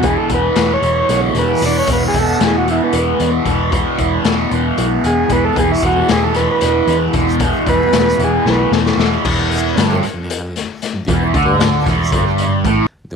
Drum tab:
CC |--------------|--------------|--------------|--------------|
HH |x-x-x-x-x-x-x-|x-x-x-x-x-x-x-|x-x-x-x-x-x-x-|x-x-x-x-x-x-x-|
SD |----o---o-----|----o---------|----o---------|----o-o-o-----|
BD |o-o-----------|o-o---------o-|o-o---------o-|o-o---------o-|

CC |--------------|x-------------|--------------|
HH |x-x-x-x-------|--x-x-x-x-x-x-|x-x-x-x-x-x-x-|
SD |----o---o-ooo-|----o-----o-o-|----o-o-------|
BD |o-o-----------|o-------------|o-o---o-o---o-|